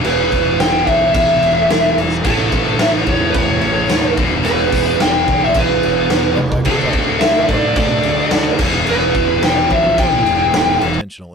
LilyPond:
<<
  \new Staff \with { instrumentName = "Lead electric guitar" } { \time 4/4 \key d \major \tempo 4 = 109 b'4 g''8 e''8 e''4. r8 | a'4 e''8 cis''16. b'32 cis''4. r8 | b'4 g''8. e''16 b'4. r8 | a'4 e''8 d''8 d''4. r8 |
b'4 g''8 e''8 g''4. r8 | }
  \new Staff \with { instrumentName = "Tonewheel organ" } { \time 4/4 \key d \major <e b fis'>1 | <a e' b'>2.~ <a e' b'>8 <e fis b>8~ | <e fis b>1 | <d' a' e''>2.~ <d' a' e''>8 <e fis b>8~ |
<e fis b>1 | }
  \new Staff \with { instrumentName = "Distorted electric guitar" } { \clef bass \time 4/4 \key d \major <e, b, e>2.~ <e, b, e>8 r8 | <a, e a>2.~ <a, e a>8 <e, b, e>8~ | <e, b, e>2.~ <e, b, e>8 r8 | <d a d'>2.~ <d a d'>8 <e, b, e>8~ |
<e, b, e>2.~ <e, b, e>8 r8 | }
  \new Staff \with { instrumentName = "Overdriven electric guitar" } { \clef bass \time 4/4 \key d \major <e, b, e>2.~ <e, b, e>8 r8 | <a, e a>2.~ <a, e a>8 <e, b, e>8~ | <e, b, e>2.~ <e, b, e>8 r8 | <d a d'>2.~ <d a d'>8 <e, b, e>8~ |
<e, b, e>2.~ <e, b, e>8 r8 | }
  \new Staff \with { instrumentName = "Picked electric bass" } { \clef bass \time 4/4 \key d \major e,,8 e,,8 e,,8 b,,8 b,,8 e,,8 e,,8 e,,8 | a,,8 a,,8 a,,8 e,8 e,8 a,,8 dis,8 e,,8 | e,,8 e,,8 e,,8 b,,8 b,,8 e,,8 e,,8 e,,8 | d,8 d,8 d,8 a,8 a,8 d,8 d,8 e,,8 |
e,,8 e,,8 e,,8 b,,8 b,,8 e,,8 e,,8 e,,8 | }
  \new DrumStaff \with { instrumentName = "Drums" } \drummode { \time 4/4 cymc8 <cymc bd>8 <cymc sn>8 <cymc bd>8 <cymc bd>8 cymc8 <cymc sn>8 cymc8 | <cymc bd>8 <cymc bd>8 <cymc sn>8 <cymc bd>8 <cymc bd>8 cymc8 <cymc sn>8 <cymc bd>8 | cymc8 <cymc bd>8 <cymc sn>8 <cymc bd>8 <cymc bd>8 cymc8 <cymc sn>8 tommh16 bd16 | <cymc bd>8 <cymc bd>8 <cymc sn>8 <cymc bd>8 <cymc bd>8 cymc8 <cymc sn>8 <cymc bd>8 |
cymc8 <cymc bd>8 <cymc sn>8 <cymc bd>8 <cymc bd>8 cymc8 <cymc sn>8 cymc8 | }
>>